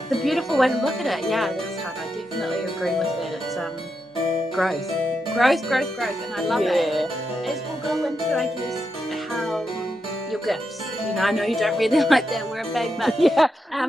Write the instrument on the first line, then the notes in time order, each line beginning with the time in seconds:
harpsichord
Already playing: D3
0.13 E3 C#5
0.31 F#3
0.49 G3 B4
0.68 A3
0.86 G3 A4
1.05 F#3
1.22 E3 G4
1.41 F#4
1.59 G3 G4
1.78 A4
1.96 F#3 A#4
2.31 E3 B4
2.50 G3
2.67 F#3 C#5
2.86 E3
3.04 D3 A#4
3.23 C#3
3.40 D3 B4
3.78 C#5
4.15 E3 D5
4.52 F#3
4.71 G3
4.89 E3 E5
5.26 A3 D5
5.45 C5
5.63 G3 B4
5.82 G4
6.00 F#3 A4
6.19 B4
6.37 E3 C5
6.56 D5
6.74 D3 C5
6.92 B4
7.10 C3 A4
7.29 B2
7.47 C3 C5
7.65 D3
7.83 D#3 B4
8.19 E3 A4
8.38 C5
8.57 F#3 B4
8.76 A4
8.94 D#3 G4
9.11 F#4
9.30 E3 G4
9.67 F#3
10.04 G3 A4
10.42 B4
10.60 C5
10.79 C4 A4
10.86 B4
10.93 A4
10.98 A3
11.16 G3 D5
11.36 F3
11.53 E3 C5
11.72 D3
11.91 E3 B4
12.09 C3
12.28 D3 A4
12.64 E3 G4
12.82 F3
13.02 D3 F4
13.20 E4
13.38 F4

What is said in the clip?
It's a beautiful way to look at it. Yeah, it is, hun. I definitely agree with that. It's um growth. Growth, growth, growth. And I love yeah. it. As we'll go into, I guess, how um, your gifts. You know, I know you don't really like that word, babe, but yeah, um...